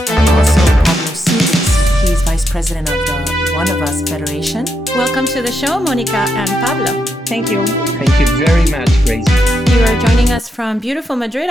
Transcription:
0.07 A3 A4, closed hi-hat
0.17 D2
0.27 D4 G4 A4, closed hi-hat
0.47 closed hi-hat
0.57 C#2, snare
0.67 D4 G4 A4, kick, closed hi-hat
0.77 D2
0.87 snare, clap, closed hi-hat
1.07 closed hi-hat
1.27 snare, closed hi-hat
1.40 snare
1.47 open hi-hat
1.53 snare
1.67 E2 E3 D4 G4 D5, closed hi-hat, crash, impact
1.87 closed hi-hat
2.07 closed hi-hat
2.27 closed hi-hat
2.47 closed hi-hat
2.67 closed hi-hat
2.87 B4, closed hi-hat
3.07 closed hi-hat
3.27 B4, closed hi-hat
3.47 closed hi-hat
3.67 closed hi-hat
3.87 closed hi-hat
4.07 closed hi-hat
4.27 closed hi-hat
4.47 closed hi-hat
4.67 closed hi-hat
4.86 C3 C4 E4 C5, closed hi-hat
5.07 closed hi-hat
5.27 closed hi-hat
5.47 closed hi-hat
5.67 closed hi-hat
5.87 closed hi-hat
6.07 A4, closed hi-hat
6.27 closed hi-hat
6.47 B2 B3 D4 G4, closed hi-hat
6.67 closed hi-hat
6.87 closed hi-hat
7.07 closed hi-hat
7.27 closed hi-hat, swell
7.47 closed hi-hat
7.67 closed hi-hat
7.87 closed hi-hat
8.07 E2 E3 D4 G4 D5, kick, snare
8.27 closed hi-hat
8.47 kick, snare
8.67 closed hi-hat
8.87 kick, snare
9.07 closed hi-hat
9.27 B3 B4, kick, snare
9.37 closed hi-hat
9.47 open hi-hat
9.67 B3 B4, kick, snare
9.87 closed hi-hat
10.07 kick, snare
10.27 closed hi-hat

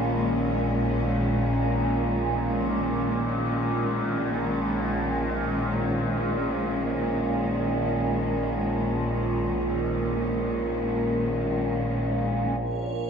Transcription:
Already playing: A#1 A#2 D#3 G#3 C#4
12.61 A#1 A#2 C#5

